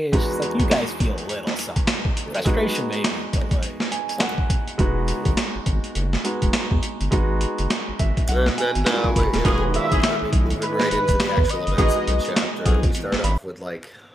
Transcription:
0.12 E2 G#3 B3 D#4 F#4, kick, closed hi-hat
0.42 closed hi-hat
0.60 kick, closed hi-hat
0.71 snare, clap, closed hi-hat
1.00 kick, closed hi-hat
1.18 closed hi-hat
1.29 closed hi-hat
1.47 snare
1.59 closed hi-hat
1.76 kick, closed hi-hat
1.87 snare, clap, closed hi-hat
2.05 kick
2.17 closed hi-hat
2.34 closed hi-hat
2.45 G#3 B3 D#4 F#4, kick, closed hi-hat
2.75 closed hi-hat
2.93 closed hi-hat
3.04 snare, clap, closed hi-hat
3.33 kick, closed hi-hat
3.51 kick, closed hi-hat
3.63 closed hi-hat
3.80 snare
3.92 G#5, closed hi-hat
4.09 closed hi-hat
4.20 F#5, snare, clap, closed hi-hat
4.38 kick
4.50 kick, closed hi-hat
4.68 closed hi-hat
4.78 E1 G#3 B3 D#4 F#4, kick, closed hi-hat
5.08 closed hi-hat
5.25 G#1, kick, closed hi-hat
5.37 snare, clap, closed hi-hat
5.55 G#1
5.66 G#1, kick, closed hi-hat
5.84 closed hi-hat
5.95 F#1, closed hi-hat
6.13 snare
6.24 G#3 B3 D#4 F#4, closed hi-hat
6.42 E1, kick, closed hi-hat
6.53 snare, clap, closed hi-hat
6.71 E2, kick
6.83 closed hi-hat
7.01 G1, closed hi-hat
7.11 G#1 G#3 B3 D#4 F#4, kick, closed hi-hat
7.41 closed hi-hat
7.58 F#1, closed hi-hat
7.70 snare, clap, closed hi-hat
7.88 G#1
7.99 G#1 E5, kick, closed hi-hat
8.17 kick, closed hi-hat
8.28 B1 F#5, closed hi-hat
8.46 snare
8.58 G#5, closed hi-hat
8.75 G#1, closed hi-hat
8.86 G#3 B3 D#4 E4 G#5, snare, clap, closed hi-hat
8.94 F#4
9.04 kick
9.16 F#1 B5, kick, closed hi-hat
9.34 D#1, snare, closed hi-hat
9.44 E1 D#3 G#3 B3 D#4 E4 F#4 G#4, kick, closed hi-hat
9.74 E5, closed hi-hat
9.92 G#1 D#4 E4 G#4, kick, closed hi-hat
10.03 snare, clap, closed hi-hat
10.22 B1
10.33 B1, kick, closed hi-hat
10.50 closed hi-hat
10.62 B4, closed hi-hat
10.80 snare
10.91 E1, closed hi-hat
11.09 E1, kick, closed hi-hat
11.20 snare, clap, closed hi-hat
11.37 E2, kick
11.49 D#5, closed hi-hat
11.67 G1, closed hi-hat
11.77 G#1 G#3 B3 D#4 F#4 G#4, kick, closed hi-hat
12.07 B1, closed hi-hat
12.25 closed hi-hat
12.36 snare, clap, closed hi-hat
12.65 B1 B3 F#4 G#4, kick, closed hi-hat
12.83 kick, closed hi-hat
12.95 closed hi-hat
13.12 G#1, snare
13.24 G#1 B5, closed hi-hat

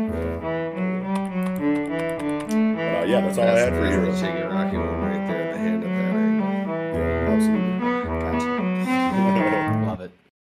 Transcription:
Already playing: A3
0.10 E2
0.42 E3
0.74 F#3
1.03 G3
1.30 F#3
1.60 D3
1.89 E3
2.19 D3
2.48 A3
2.76 E3
3.06 G3
3.36 F#3
3.66 E2
3.94 F#3
4.22 E3
4.49 G3
4.74 E2
5.00 G3
5.28 E3
5.56 A3
5.83 F#3
6.11 A3
6.38 G3
6.67 E3
6.95 E2
7.26 A3
7.54 F#3
7.80 B3
8.06 E2
8.33 B3
8.59 F#3
8.86 C4
9.12 G3
9.40 D#3
9.66 A2
9.92 F#2

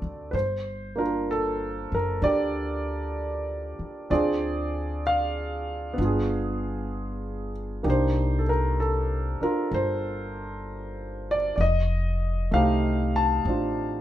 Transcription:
Already playing: C4 D4 F#4 A4 D5
0.02 D2
0.31 G1 B4 C5
0.96 A#3 D4 F4 A#4
1.31 A4
1.92 F#1 A#4
2.21 D2 D4 G4 D5
3.79 muted upright bass stroke
4.10 D2 C4 D4 F4 G#4 D5
5.07 F5
5.94 B3 D4
5.98 G1 F4
6.05 G#4
7.83 C2 A#3 D4 D#4 G4
7.90 C5
8.39 A4
8.49 A#4
8.80 A4
9.41 D4 F4 A#4, muted upright bass stroke
9.71 G1 C5
11.31 D5
11.56 F1 D5
11.61 D#5
12.51 C2 A3 C4 D#4 F5
12.56 G4
13.16 A5
13.45 A1 C4 D4
13.50 F4

